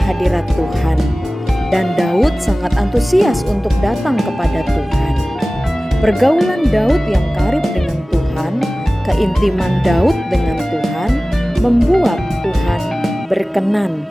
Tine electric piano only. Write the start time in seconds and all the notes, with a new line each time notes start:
0.48 C4 E4 G4 A4
1.22 C4 E4 G4 A4
3.20 C4 D4 F4 A4
3.70 C4 D4 F4 C5
5.17 D4 E4 G4 A#4
5.91 C4 E4 F4 A4
7.64 C4 D4 F4 A4
8.13 D4 E4 G4 A#4
9.85 C4 E4 G4 A4
10.34 C4 E4 G4 A4
11.81 C4 D4 F4 A4
12.56 C4 D4 F4 A4